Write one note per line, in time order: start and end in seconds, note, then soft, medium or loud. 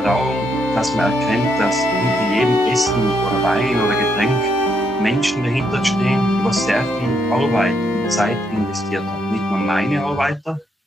0.04 2.81 C2 soft
0.04 0.98 C4 medium
0.04 2.87 A4 medium
0.04 1.00 C5 medium
0.53 1.26 D4 soft
0.98 1.72 C3 soft
0.98 1.44 D4 medium
0.98 1.46 D5 medium
1.43 2.20 D4 soft
1.43 2.40 E4 medium
1.43 2.41 E5 medium
1.92 2.67 F#3 soft
2.39 2.85 D4 soft
2.39 2.85 F#4 medium
2.39 2.87 F#5 medium
2.85 5.56 B1 soft
2.85 4.20 G4 medium
2.85 3.77 G4 medium
2.85 3.74 G5 medium
3.31 4.02 D4 soft
3.75 4.47 B2 soft
3.75 4.20 G#4 medium
3.75 4.22 G#5 medium
4.20 4.93 D4 soft
4.20 4.67 D4 soft
4.20 5.11 G4 medium
4.20 5.13 G5 medium
4.66 5.41 G3 soft
4.66 5.12 D#4 soft
5.13 5.60 D4 soft
5.13 5.61 F4 medium
5.59 7.00 A#1 soft
5.59 6.59 G3 medium
5.59 6.58 G4 medium
5.59 7.06 G4 medium
6.08 6.85 G3 soft
6.56 7.06 C4 medium
6.56 7.01 E4 soft
6.56 7.05 C5 medium
6.56 7.01 C5 soft
7.04 8.53 G#2 soft
7.04 8.07 A#3 medium
7.04 8.58 F4 soft
7.04 8.06 A#4 medium
7.55 8.36 F3 soft
8.04 8.56 G#3 medium
8.04 8.52 F4 soft
8.04 8.54 G#4 soft
8.04 8.52 C5 soft
8.55 10.09 G2 soft
8.55 10.10 G3 medium
8.55 10.09 G4 soft
8.55 10.33 G4 soft
9.07 9.91 G3 soft
9.60 10.09 D4 soft
9.60 10.09 C5 soft
10.12 10.33 G2 soft